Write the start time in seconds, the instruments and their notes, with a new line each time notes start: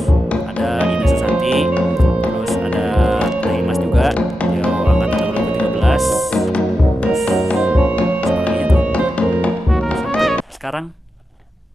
0.06 tuba A#1, euphonium F3, french horn C#4, davul low
0.31 euphonium F3, french horn C#4, davul high
0.55 tuba F2, euphonium F3, french horn C#4, davul high
0.78 euphonium F3, french horn C#4, alto saxophone D#5, davul high
0.96 davul high
1.03 tuba A#1, euphonium F3, french horn C#4, alto saxophone C#5, davul low
1.17 davul high
1.25 euphonium F3, french horn C#4, alto saxophone C5, davul high
1.41 davul high
1.52 tuba F2, euphonium F3, french horn C#4, davul high
1.66 davul high
1.72 alto saxophone C#5
1.77 euphonium F3, french horn C#4, davul high
1.82 alto saxophone C5 C#5
1.91 davul high
1.96 alto saxophone C5, davul low
2.00 tuba A#1, euphonium F3, french horn C#4
2.24 euphonium F3, french horn C#4, davul high
2.42 alto saxophone A#4
2.47 tuba F2, euphonium F3, french horn C#4, davul high
2.72 euphonium F3, french horn C#4, davul high
2.88 davul high
2.93 tuba A#1, euphonium F3, alto saxophone C5, davul low
2.99 french horn C#4
3.18 euphonium F3, alto saxophone C#5, davul high
3.24 french horn C#4
3.42 tuba F2, euphonium F3, alto saxophone A#4, davul high
3.47 french horn C#4
3.52 alto saxophone C5
3.58 alto saxophone A#4
3.67 euphonium F3
3.71 french horn C#4
3.81 davul high
3.90 euphonium F3, davul low
3.94 tuba A#1, french horn C#4
4.16 euphonium F3, french horn C#4, davul high
4.41 tuba F2, euphonium F3, french horn C#4, davul high
4.64 euphonium F3, french horn C#4, alto saxophone C5, davul high
4.77 davul high
4.85 alto saxophone C#5, davul low
4.89 tuba A#1, euphonium F3, french horn C#4
5.03 davul high
5.08 alto saxophone D#5
5.13 euphonium F3, french horn C#4, davul high
5.26 davul high
5.32 euphonium F3, alto saxophone C#5
5.36 tuba A#1, french horn C#4, davul high
5.59 euphonium F3, davul high
5.63 french horn C#4
5.74 davul high
5.81 euphonium F#3, alto saxophone C5, davul low
5.85 tuba C2, french horn D#4
6.08 euphonium F#3, french horn D#4
6.30 tuba F#2, euphonium F#3, french horn D#4, alto saxophone A#4, davul high
6.55 euphonium F#3, french horn D#4, davul high
6.69 davul high
6.79 tuba C2, euphonium F#3, french horn D#4, davul low
7.03 euphonium F#3, french horn D#4, alto saxophone A#4, davul high
7.27 tuba F#2, euphonium F#3, french horn D#4, davul high
7.51 euphonium F#3, french horn D#4, davul high
7.56 alto saxophone C5
7.64 davul high
7.75 tuba A#1, euphonium F3, french horn C#4, alto saxophone C#5, davul low
7.98 euphonium F3, french horn C#4, davul high
8.23 tuba F2, euphonium F3, french horn C#4, alto saxophone D#5, davul high
8.46 euphonium F3, french horn C#4, davul high
8.60 davul high
8.69 tuba A#1, euphonium F3, french horn C#4, davul low
8.75 alto saxophone C#5
8.94 euphonium F3, french horn C#4, davul high
8.99 alto saxophone C5
9.09 davul high
9.17 tuba F2, euphonium F3, french horn C#4, davul high
9.21 alto saxophone A#4
9.33 davul high
9.42 euphonium F3, french horn C#4, davul high
9.57 davul high
9.66 tuba D#2, trumpet F#4, davul low
9.71 alto saxophone F#3
9.81 trumpet A#4, davul high
9.85 alto saxophone A#3
9.89 euphonium F#3, french horn A#3, davul high
10.03 alto saxophone C#4, trumpet C#5, davul high
10.14 tuba A#1, alto saxophone D#4, trumpet D#5, davul high
10.28 alto saxophone C#4, trumpet C#5